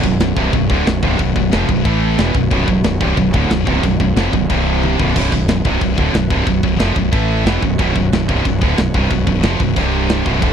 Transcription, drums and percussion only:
0.03 kick loud
0.20 snare loud
0.20 crash medium
0.37 kick loud
0.53 kick medium
0.53 crash medium
0.70 kick loud
0.86 snare loud
0.86 crash medium
1.03 kick loud
1.19 kick loud
1.19 crash medium
1.36 kick loud
1.52 snare loud
1.52 crash medium
1.69 kick medium
1.85 kick loud
1.85 crash medium
2.18 snare loud
2.18 crash medium
2.35 kick medium
2.51 kick loud
2.51 crash medium
2.68 kick loud
2.84 snare loud
2.84 crash medium
3.01 kick loud
3.17 kick loud
3.17 crash medium
3.34 kick loud
3.50 snare loud
3.50 crash medium
3.67 kick loud
3.83 kick medium
3.83 crash medium
4.00 kick loud
4.16 snare loud
4.16 crash medium
4.33 kick medium
4.50 kick loud
4.50 crash medium
4.83 high tom medium
5.00 kick medium
5.16 kick loud
5.16 crash loud
5.16 crash medium
5.32 kick medium
5.48 snare loud
5.48 crash medium
5.65 kick loud
5.81 kick loud
5.81 crash medium
5.98 kick loud
6.14 snare loud
6.14 crash medium
6.30 kick loud
6.47 kick loud
6.47 crash medium
6.63 kick medium
6.79 snare loud
6.79 crash medium
6.96 kick loud
7.13 kick loud
7.13 crash medium
7.46 snare loud
7.46 crash medium
7.62 kick loud
7.79 kick loud
7.79 crash medium
7.96 kick loud
8.13 snare loud
8.13 crash medium
8.29 kick loud
8.45 kick loud
8.45 crash medium
8.62 kick loud
8.77 snare loud
8.77 crash medium
8.94 kick loud
9.10 kick medium
9.10 crash medium
9.27 kick loud
9.43 snare loud
9.43 crash medium
9.60 kick medium
9.76 kick loud
9.76 crash medium
10.09 snare loud
10.09 crash medium
10.26 kick loud
10.42 kick loud
10.42 crash medium

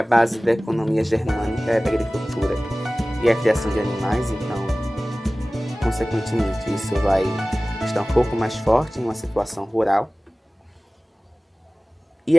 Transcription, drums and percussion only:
0.16 snare medium
0.31 snare medium
0.44 high tom medium
0.59 high tom medium
0.72 mid tom medium
0.88 mid tom medium
1.01 floor tom loud
1.16 floor tom medium
1.28 kick loud
1.28 closed hi-hat medium
1.28 shaker medium
1.44 shaker soft
1.57 open hi-hat medium
1.72 closed hi-hat medium
1.72 shaker medium
1.85 kick medium
1.85 snare loud
1.85 closed hi-hat medium
1.85 shaker medium
2.00 shaker medium
2.13 open hi-hat medium
2.13 shaker medium
2.29 closed hi-hat soft
2.29 shaker medium
2.42 kick loud
2.42 closed hi-hat medium
2.42 shaker medium
2.56 shaker medium
2.70 open hi-hat medium
2.70 shaker soft
2.85 closed hi-hat soft
2.85 shaker soft
2.98 kick medium
2.98 snare loud
2.98 closed hi-hat medium
2.98 shaker medium
3.14 shaker medium
3.26 open hi-hat medium
3.26 shaker medium
3.41 closed hi-hat medium
3.41 shaker soft
3.55 kick loud
3.55 closed hi-hat medium
3.55 shaker medium
3.71 shaker soft
3.84 open hi-hat medium
3.99 closed hi-hat medium
3.99 shaker medium
4.12 kick loud
4.12 snare medium
4.12 closed hi-hat medium
4.12 shaker medium
4.27 shaker medium
4.40 open hi-hat medium
4.40 shaker medium
4.55 closed hi-hat soft
4.55 shaker medium
4.69 kick loud
4.69 closed hi-hat medium
4.69 shaker medium
4.83 shaker medium
4.97 open hi-hat medium
4.97 shaker medium
5.12 closed hi-hat medium
5.12 shaker soft
5.25 kick loud
5.25 snare loud
5.25 closed hi-hat medium
5.25 shaker loud
5.40 shaker medium
5.53 open hi-hat medium
5.53 shaker soft
5.68 closed hi-hat medium
5.68 shaker soft
5.82 kick loud
5.82 closed hi-hat medium
5.82 shaker medium
5.97 shaker soft
6.11 open hi-hat medium
6.26 closed hi-hat soft
6.26 shaker medium
6.39 kick loud
6.39 snare loud
6.39 closed hi-hat medium
6.39 shaker medium
6.53 shaker medium
6.67 open hi-hat medium
6.67 shaker medium
6.82 closed hi-hat soft
6.82 shaker medium
6.96 kick loud
6.96 closed hi-hat medium
6.96 shaker medium
7.10 shaker medium
7.24 open hi-hat medium
7.24 shaker medium
7.38 closed hi-hat medium
7.38 shaker soft
7.52 kick loud
7.52 snare loud
7.52 closed hi-hat medium
7.52 shaker loud
7.67 shaker medium
7.80 open hi-hat medium
7.80 shaker soft
7.95 closed hi-hat medium
7.95 shaker soft
8.09 kick loud
8.09 closed hi-hat medium
8.09 shaker medium
8.23 shaker soft
8.39 open hi-hat medium
8.53 closed hi-hat medium
8.53 shaker medium
8.66 kick loud
8.66 snare loud
8.66 closed hi-hat medium
8.66 shaker medium
8.81 shaker medium
8.95 open hi-hat medium
8.95 shaker medium
9.10 closed hi-hat soft
9.10 shaker medium
9.24 kick medium
9.24 snare soft
9.24 shaker medium
9.39 snare soft
9.39 shaker medium
9.53 snare medium
9.53 shaker medium
9.68 snare medium
9.68 shaker soft
9.81 kick loud
9.81 snare medium
9.81 shaker loud
9.96 snare medium
9.96 shaker medium
10.09 snare loud
10.09 shaker soft
10.24 snare medium
10.24 shaker medium

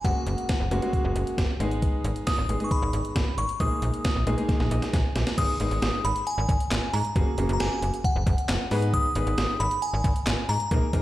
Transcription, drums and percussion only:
0.04 kick loud
0.04 closed hi-hat medium
0.27 closed hi-hat medium
0.38 closed hi-hat soft
0.49 kick loud
0.49 snare loud
0.49 closed hi-hat medium
0.71 closed hi-hat medium
0.82 closed hi-hat soft
0.93 kick loud
0.93 closed hi-hat medium
1.16 closed hi-hat medium
1.27 closed hi-hat medium
1.38 kick loud
1.38 snare loud
1.38 closed hi-hat medium
1.60 closed hi-hat medium
1.71 closed hi-hat soft
1.82 kick loud
1.82 closed hi-hat medium
2.04 closed hi-hat medium
2.16 closed hi-hat soft
2.27 kick loud
2.27 snare loud
2.27 closed hi-hat medium
2.49 closed hi-hat medium
2.60 closed hi-hat soft
2.71 kick loud
2.71 closed hi-hat medium
2.93 closed hi-hat medium
3.05 closed hi-hat medium
3.16 kick loud
3.16 snare loud
3.16 closed hi-hat medium
3.38 closed hi-hat medium
3.49 closed hi-hat soft
3.60 kick loud
3.60 closed hi-hat medium
3.82 closed hi-hat medium
3.94 closed hi-hat medium
4.04 kick loud
4.04 snare loud
4.04 closed hi-hat medium
4.27 closed hi-hat medium
4.38 closed hi-hat medium
4.49 kick loud
4.49 snare medium
4.49 closed hi-hat medium
4.60 snare medium
4.71 closed hi-hat medium
4.82 snare medium
4.82 closed hi-hat medium
4.93 kick loud
4.93 snare medium
4.93 closed hi-hat medium
5.16 snare medium
5.16 closed hi-hat medium
5.27 snare medium
5.27 closed hi-hat soft
5.38 kick loud
5.38 closed hi-hat medium
5.38 crash loud
5.60 closed hi-hat medium
5.71 closed hi-hat medium
5.82 snare loud
5.82 closed hi-hat medium
6.05 closed hi-hat medium
6.16 closed hi-hat medium
6.27 closed hi-hat medium
6.49 kick medium
6.49 closed hi-hat medium
6.60 closed hi-hat medium
6.71 snare loud
6.71 clap loud
6.71 closed hi-hat medium
6.93 open hi-hat medium
7.05 closed hi-hat soft
7.16 kick loud
7.16 closed hi-hat medium
7.38 closed hi-hat medium
7.49 closed hi-hat medium
7.60 snare loud
7.60 closed hi-hat medium
7.82 closed hi-hat medium
7.94 closed hi-hat medium
8.04 kick medium
8.04 closed hi-hat medium
8.27 kick loud
8.27 closed hi-hat medium
8.38 closed hi-hat medium
8.49 snare loud
8.49 clap loud
8.49 closed hi-hat medium
8.71 open hi-hat medium
8.82 closed hi-hat medium
8.93 kick loud
8.93 closed hi-hat medium
9.15 closed hi-hat medium
9.27 closed hi-hat soft
9.38 snare loud
9.38 closed hi-hat medium
9.60 closed hi-hat medium
9.71 closed hi-hat medium
9.82 closed hi-hat medium
10.04 kick loud
10.04 closed hi-hat medium
10.16 closed hi-hat medium
10.27 snare loud
10.27 clap loud
10.27 closed hi-hat medium
10.49 open hi-hat medium
10.60 closed hi-hat soft
10.71 kick loud
10.71 closed hi-hat medium
10.93 kick medium
10.93 closed hi-hat medium

